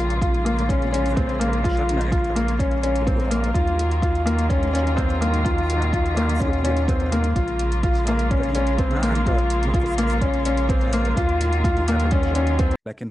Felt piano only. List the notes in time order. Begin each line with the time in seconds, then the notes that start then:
0.22 F4
0.45 A#3
0.69 C#4
0.92 C#4
1.16 C4
1.40 A#3
1.64 F4
2.12 F4
2.36 A#3
2.59 C#4
2.83 C#4
3.07 C4
3.31 A#3
3.54 F4
4.02 F4
4.26 A#3
4.50 C#4
4.73 C#4
4.97 C4
5.21 A#3
5.45 F4
5.93 F4
6.17 A#3
6.40 C#4
6.64 C#4
6.88 C4
7.12 A#3
7.36 F4
7.83 F4
8.08 A#3
8.31 C#4
8.55 C#4
8.79 C4
9.03 A#3
9.27 F4
9.75 F4
9.98 A#3
10.22 C#4
10.46 C#4
10.69 C4
10.93 A#3
11.17 F4
11.64 F4
11.88 A#3
12.12 C#4
12.36 C#4
12.59 C4